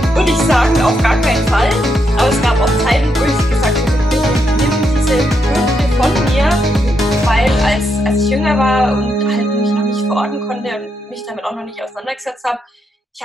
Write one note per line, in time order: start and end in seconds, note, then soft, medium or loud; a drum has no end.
0.00 3.83 A3 medium
0.00 0.07 C#4 medium
0.00 3.83 E4 medium
0.00 1.38 E4 loud
0.00 1.93 B4 medium
0.00 3.83 C#5 medium
0.00 0.07 C#5 medium
0.00 1.38 E5 loud
0.00 kick loud
0.00 closed hi-hat loud
0.00 shekere medium
0.15 0.25 A1 medium
0.15 0.25 A4 medium
0.15 0.25 A5 medium
0.15 shekere soft
0.27 0.37 A1 loud
0.27 0.34 E4 loud
0.27 0.34 E5 medium
0.27 closed hi-hat medium
0.27 open hi-hat loud
0.39 0.49 A1 loud
0.39 0.51 B2 medium
0.39 0.52 A3 medium
0.39 0.46 C#4 medium
0.39 0.51 C#4 loud
0.39 0.46 C#5 medium
0.39 closed hi-hat soft
0.39 shekere medium
0.50 0.55 E4 medium
0.50 0.55 E5 medium
0.50 kick loud
0.50 snare loud
0.50 closed hi-hat loud
0.50 shekere medium
0.63 0.73 A1 medium
0.63 0.73 A4 loud
0.63 0.73 A5 medium
0.63 snare medium
0.63 shekere soft
0.75 0.85 A1 loud
0.75 0.95 B2 loud
0.75 0.85 G#3 medium
0.75 0.95 A3 medium
0.75 0.95 C#4 loud
0.75 0.85 G#4 medium
0.75 closed hi-hat medium
0.75 open hi-hat medium
0.87 0.97 A2 medium
0.87 0.91 E4 medium
0.87 0.91 E5 medium
0.87 closed hi-hat soft
0.87 shekere medium
0.99 1.06 C#4 medium
0.99 1.06 C#5 medium
0.99 kick loud
0.99 closed hi-hat medium
0.99 shekere medium
1.11 1.21 A1 medium
1.11 1.21 A4 medium
1.11 1.21 A5 medium
1.11 shekere soft
1.23 1.33 A1 loud
1.23 1.30 E4 loud
1.23 1.30 E5 medium
1.23 snare medium
1.23 closed hi-hat medium
1.23 open hi-hat loud
1.35 1.45 A1 medium
1.35 1.42 C#4 medium
1.35 1.42 C#5 medium
1.35 closed hi-hat soft
1.35 shekere medium
1.47 1.51 E4 medium
1.47 2.34 G#4 loud
1.47 1.51 E5 medium
1.47 2.34 G#5 loud
1.47 kick loud
1.47 snare loud
1.47 closed hi-hat medium
1.47 shekere medium
1.59 1.69 A2 medium
1.59 1.69 A4 loud
1.59 1.69 A5 medium
1.59 snare medium
1.59 shekere soft
1.71 1.81 A2 loud
1.71 1.81 G#3 medium
1.71 1.81 G#4 medium
1.71 closed hi-hat medium
1.71 open hi-hat medium
1.83 1.93 B1 medium
1.83 1.90 C#4 loud
1.83 1.90 C#5 medium
1.83 snare medium
1.83 shekere medium
1.95 1.99 C#4 medium
1.95 3.85 B4 medium
1.95 1.99 C#5 medium
1.95 kick loud
1.95 open hi-hat medium
1.95 shekere medium
2.07 2.17 A1 medium
2.07 2.17 A4 medium
2.07 2.17 A5 medium
2.07 shekere soft
2.19 2.29 A1 loud
2.19 2.26 E4 loud
2.19 2.26 E5 medium
2.19 snare soft
2.19 closed hi-hat medium
2.19 open hi-hat loud
2.31 2.41 A1 loud
2.31 2.64 B2 medium
2.31 2.64 A3 medium
2.31 2.64 C#4 loud
2.31 2.38 C#4 medium
2.31 2.38 C#5 medium
2.31 shekere medium
2.43 2.47 E4 medium
2.43 3.06 A4 medium
2.43 2.47 E5 medium
2.43 3.06 A5 medium
2.43 kick loud
2.43 snare loud
2.43 closed hi-hat loud
2.43 shekere medium
2.55 2.65 A1 medium
2.55 2.65 A4 loud
2.55 2.65 A5 medium
2.55 shekere soft
2.67 2.77 A1 loud
2.67 3.86 B2 medium
2.67 2.77 G#3 medium
2.67 3.86 A3 medium
2.67 3.86 C#4 medium
2.67 2.77 G#4 medium
2.67 closed hi-hat medium
2.67 open hi-hat medium
2.79 2.89 A1 medium
2.79 2.83 E4 medium
2.79 2.83 E5 medium
2.79 shekere medium
2.91 2.98 C#4 medium
2.91 2.98 C#5 medium
2.91 kick loud
2.91 closed hi-hat medium
2.91 shekere medium
3.03 3.13 A1 medium
3.03 3.13 A4 medium
3.03 3.13 A5 medium
3.03 shekere soft
3.15 3.25 A1 loud
3.15 3.22 E4 loud
3.15 3.78 G#4 loud
3.15 3.22 E5 medium
3.15 3.78 G#5 medium
3.15 closed hi-hat medium
3.15 open hi-hat loud
3.27 3.37 A1 medium
3.27 3.34 C#4 medium
3.27 3.34 C#5 medium
3.27 closed hi-hat soft
3.27 shekere medium
3.39 3.43 E4 medium
3.39 3.43 E5 medium
3.39 kick loud
3.39 snare loud
3.39 closed hi-hat medium
3.39 shekere medium
3.51 3.61 A1 medium
3.51 3.61 A4 loud
3.51 3.61 A5 medium
3.51 shekere soft
3.63 3.73 A1 loud
3.63 3.73 G#3 medium
3.63 3.73 G#4 medium
3.63 snare loud
3.63 closed hi-hat medium
3.63 open hi-hat medium
3.75 3.85 A1 medium
3.75 3.82 C#4 loud
3.75 3.82 C#5 medium
3.75 shekere medium
3.87 7.43 G#3 medium
3.87 3.91 C#4 medium
3.87 5.22 D#4 loud
3.87 7.43 G#4 medium
3.87 7.43 B4 medium
3.87 3.91 C#5 medium
3.87 5.22 D#5 loud
3.87 7.43 D#5 medium
3.87 kick loud
3.87 closed hi-hat medium
3.87 shekere medium
3.99 4.09 G#1 medium
3.99 4.09 G#4 medium
3.99 4.09 G#5 medium
3.99 shekere soft
4.11 4.21 G#1 loud
4.11 4.18 D#4 loud
4.11 4.18 D#5 medium
4.11 closed hi-hat medium
4.11 open hi-hat loud
4.23 4.33 G#1 medium
4.23 4.35 B2 medium
4.23 4.36 G#3 medium
4.23 4.30 C#4 medium
4.23 4.36 D#4 loud
4.23 4.30 C#5 medium
4.23 closed hi-hat soft
4.23 shekere medium
4.35 4.39 D#4 medium
4.35 4.39 D#5 medium
4.35 kick loud
4.35 snare loud
4.35 closed hi-hat medium
4.35 shekere medium
4.47 4.57 G#1 loud
4.47 4.57 G#4 loud
4.47 4.57 G#5 medium
4.47 snare medium
4.47 shekere soft
4.59 4.69 G#1 loud
4.59 4.79 B2 medium
4.59 4.69 G#3 medium
4.59 4.79 G#3 medium
4.59 4.79 D#4 loud
4.59 4.69 G#4 medium
4.59 closed hi-hat medium
4.59 open hi-hat loud
4.71 4.81 G#2 medium
4.71 4.75 D#4 medium
4.71 4.75 D#5 medium
4.71 closed hi-hat soft
4.71 shekere medium
4.83 4.90 C#4 medium
4.83 4.90 C#5 medium
4.83 kick loud
4.83 closed hi-hat medium
4.83 shekere medium
4.95 5.05 G#1 medium
4.95 5.05 G#4 medium
4.95 5.05 G#5 medium
4.95 shekere soft
5.07 5.17 G#1 loud
5.07 5.14 D#4 loud
5.07 5.14 D#5 medium
5.07 open hi-hat loud
5.19 5.29 G#1 medium
5.19 5.26 C#4 medium
5.19 5.26 C#5 medium
5.19 shekere medium
5.31 6.18 B3 loud
5.31 5.35 D#4 medium
5.31 6.18 B4 loud
5.31 5.35 D#5 medium
5.31 kick loud
5.31 snare loud
5.31 closed hi-hat medium
5.31 shekere medium
5.42 5.53 G#2 medium
5.42 5.53 G#4 loud
5.42 5.53 G#5 medium
5.42 snare medium
5.42 shekere soft
5.55 5.65 G#2 loud
5.55 5.65 G#3 medium
5.55 5.65 G#4 medium
5.55 closed hi-hat medium
5.55 open hi-hat medium
5.67 5.77 B1 medium
5.67 5.74 C#4 loud
5.67 5.74 C#5 medium
5.67 snare medium
5.67 shekere medium
5.79 5.83 C#4 medium
5.79 5.83 C#5 medium
5.79 kick loud
5.79 open hi-hat medium
5.79 shekere medium
5.91 6.01 G#1 medium
5.91 6.01 G#4 medium
5.91 6.01 G#5 medium
5.91 shekere soft
6.03 6.13 G#1 loud
6.03 6.10 D#4 loud
6.03 6.10 D#5 medium
6.03 snare soft
6.03 closed hi-hat medium
6.03 open hi-hat loud
6.15 6.25 G#1 loud
6.15 6.48 B2 medium
6.15 6.48 G#3 medium
6.15 6.22 C#4 medium
6.15 6.48 D#4 loud
6.15 6.22 C#5 medium
6.15 shekere medium
6.27 6.90 G#3 loud
6.27 6.31 D#4 medium
6.27 6.90 G#4 loud
6.27 6.31 D#5 medium
6.27 kick loud
6.27 snare loud
6.27 closed hi-hat medium
6.27 shekere medium
6.39 6.49 G#1 medium
6.39 6.49 G#4 loud
6.39 6.49 G#5 medium
6.39 shekere soft
6.51 6.61 G#1 loud
6.51 6.61 G#3 medium
6.51 6.61 G#4 medium
6.51 closed hi-hat medium
6.51 open hi-hat loud
6.63 6.73 G#1 medium
6.63 6.67 D#4 medium
6.63 6.67 D#5 medium
6.63 shekere medium
6.75 6.82 C#4 medium
6.75 6.82 C#5 medium
6.75 kick loud
6.75 closed hi-hat medium
6.75 shekere medium
6.87 6.97 G#1 medium
6.87 6.97 G#4 medium
6.87 6.97 G#5 medium
6.87 shekere soft
6.99 7.09 G#1 loud
6.99 7.47 B2 medium
6.99 7.47 G#3 medium
6.99 7.46 G#3 loud
6.99 7.46 D#4 medium
6.99 7.46 G#4 medium
6.99 7.09 G#4 medium
6.99 7.09 G#5 medium
6.99 snare loud
6.99 closed hi-hat medium
6.99 open hi-hat loud
7.11 7.21 G#1 medium
7.11 7.21 C#4 medium
7.11 7.21 C#5 medium
7.11 snare medium
7.11 closed hi-hat medium
7.11 shekere medium
7.17 snare medium
7.17 closed hi-hat medium
7.23 7.30 C#4 medium
7.23 7.30 C#5 medium
7.23 kick loud
7.23 snare loud
7.23 closed hi-hat medium
7.23 shekere medium
7.35 7.45 G#1 medium
7.35 7.45 C#4 loud
7.35 7.45 C#5 medium
7.35 shekere soft
7.47 9.11 C#2 loud
7.47 12.05 C#3 medium
7.47 12.05 E3 medium
7.47 12.05 G#3 loud
7.47 7.92 C#4 medium
7.47 12.05 C#4 medium
7.47 12.05 D#4 medium
7.47 12.05 G#4 loud
7.47 12.05 G#4 medium
7.47 12.05 D#5 medium
7.47 kick loud
7.47 crash medium
7.59 shekere medium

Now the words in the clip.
würde ich sagen, auf gar keinen Fall. Aber es gab auch Zeiten, wo ich gesagt hätte, bitte nimm diese Bürde von mir, okay. weil als, als ich jünger war und halt mich noch nicht verorten konnte und mich damit auch noch nicht auseinandergesetzt habe, ich